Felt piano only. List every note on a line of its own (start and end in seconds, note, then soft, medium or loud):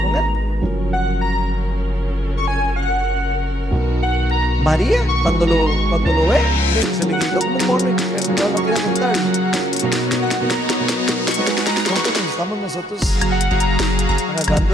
0.00 0.60 G#3 medium
0.00 0.61 D#4 medium
0.00 0.62 F#4 medium
0.00 0.62 B4 medium
0.61 3.71 F3 medium
0.61 3.70 F#3 medium
0.61 3.70 C#4 medium
0.65 3.72 A#4 medium
3.71 5.25 B2 medium
3.71 5.25 B3 medium
3.71 5.26 D#4 medium
3.71 5.27 A#4 medium
5.26 6.02 G#3 medium
5.26 6.03 D#4 medium
5.26 6.03 F#4 medium
5.30 6.04 B4 medium
6.03 6.80 C#3 medium
6.03 6.80 C#4 medium
6.03 6.81 F4 medium
6.03 6.82 B4 medium
7.01 7.15 F#3 medium
7.01 7.15 C#4 medium
7.01 7.15 F4 medium
7.01 7.16 A#4 medium
7.31 7.39 F#3 medium
7.31 7.39 C#4 medium
7.31 7.39 F4 medium
7.31 7.40 A#4 loud
7.69 7.77 F#3 medium
7.69 7.78 C#4 medium
7.69 7.78 F4 medium
7.69 7.78 A#4 medium
7.98 8.25 F#3 medium
7.98 8.26 C#4 medium
7.98 8.26 F4 medium
7.98 8.26 A#4 medium
8.27 8.54 F#3 medium
8.27 8.54 C#4 medium
8.27 8.55 F4 medium
8.27 8.55 A#4 loud
8.56 8.70 F#3 medium
8.56 8.70 C#4 medium
8.56 8.70 F4 medium
8.56 8.71 A#4 medium
8.85 8.93 F#3 medium
8.85 8.94 C#4 medium
8.85 8.94 F4 medium
8.85 8.94 A#4 loud
9.24 9.32 F#3 medium
9.24 9.32 C#4 medium
9.24 9.33 F4 medium
9.24 9.33 A#4 medium
9.53 9.80 F#3 medium
9.53 9.81 C#4 medium
9.53 9.81 F4 medium
9.53 9.81 A#4 medium
9.82 10.09 B2 loud
9.82 10.09 B3 medium
9.82 10.10 D#4 medium
9.82 10.10 A#4 loud
10.10 10.24 B2 medium
10.10 10.25 B3 medium
10.10 10.25 D#4 medium
10.10 10.25 A#4 medium
10.40 10.48 B2 medium
10.40 10.49 B3 medium
10.40 10.49 D#4 medium
10.40 10.49 A#4 loud
10.79 10.87 B2 medium
10.79 10.87 B3 medium
10.79 10.88 D#4 medium
10.79 10.88 A#4 medium
11.08 11.35 B2 medium
11.08 11.36 B3 medium
11.08 11.36 D#4 medium
11.08 11.36 A#4 medium
11.37 11.64 G#3 medium
11.37 11.64 D#4 medium
11.37 11.65 F#4 medium
11.37 11.65 B4 loud
11.66 11.79 G#3 medium
11.66 11.80 D#4 medium
11.66 11.80 F#4 medium
11.66 11.80 B4 medium
11.95 12.03 G#3 medium
11.95 12.04 D#4 medium
11.95 12.04 F#4 medium
11.95 12.04 B4 loud